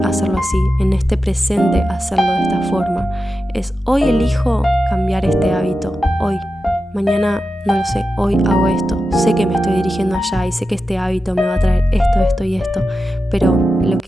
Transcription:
Already playing: F2 G3 G#3 C4 D#4 G5
0.33 E2 C6
0.52 C2
1.56 F3 G#3 C4 D4 F5, muted upright bass stroke
1.75 D2
2.18 G5
2.38 F3 G#3 C4 D4
2.80 F5
2.98 G1
4.01 D#3 G3 A#3 D#4 D#5
4.21 C2
4.64 F5
5.24 G2 D3 D#3 G3 A#3 D5
5.42 D#2 D#5
6.03 E2 G5
6.64 F2 F5
7.07 D#5
7.69 G5
7.89 A#1
8.32 D3 F3 G#3 C4
8.51 A#5
8.70 F2
8.91 D2
9.11 D#2 D3 F3 G3 A#3 G#5
9.55 G5
10.14 D2 A#5
10.33 A#1
11.37 D#5, muted upright bass stroke
11.56 F1
12.00 F5
12.19 C#5
12.38 G#1
12.58 A1 D5
12.78 A#1
13.41 D3 F3 G#3 C4
13.60 F2
13.80 A#2

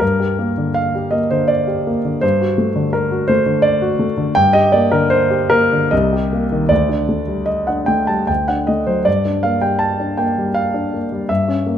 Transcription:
0.00 G2 A#4
0.20 G4
0.39 A#3
0.58 D3
0.74 F5
0.95 G4
1.11 A#3 D#5
1.31 D3 C5
1.48 D5
1.67 G4
1.87 A#3
2.05 D3
2.21 G2 C5
2.41 F#4
2.58 A3
2.76 D3
2.93 A#4
3.11 F#4
3.28 A3 C5
3.46 D3
3.62 D5
3.82 F#4
3.99 A3
4.17 D3
4.35 G2 G5
4.53 G4 D#5
4.72 A#3 D5
4.92 D3 A#4
5.10 C5
5.30 G4
5.50 A#3 A#4
5.72 D3
5.91 C2 D#5
6.13 G4
6.33 A#3
6.52 D#3
6.69 D2 D5
6.89 D4
7.09 A3
7.28 G3
7.46 D#5
7.67 D4 F#5
7.86 A3 G5
8.07 G3 A5
8.27 D2 G5
8.48 D4 F#5
8.67 A3 D#5
8.87 F#3 C5
9.05 G2 D5
9.25 D4
9.43 A#3 F5
9.62 G3 G5
9.79 A5
10.00 D4
10.17 A#3 G5
10.38 G3
10.54 F5
10.74 D4
10.94 A#3
11.12 G3
11.29 G2 E5
11.48 C#4
11.66 A#3

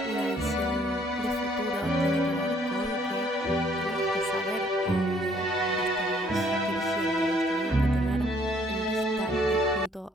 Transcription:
Already playing: C#2 C#4 A#4 E5 F#5
0.37 D2 B3 B4 D5 F#5
0.85 B4 D5 F#5
1.83 E2 C#4 B4 D5 G5
2.35 B3 B4 D5 G5
3.44 E2 G4
3.93 B4 D5 G5
4.86 F#2 F#4
5.34 B4 D#5 A5
6.28 G2 E4 B4 E5 G5
6.77 B4 E5 G5
7.71 C#2 B3
8.21 A3 A4 E5 A5
9.28 D2 F#4 A4 D5 A5
9.79 A4 D5 A5

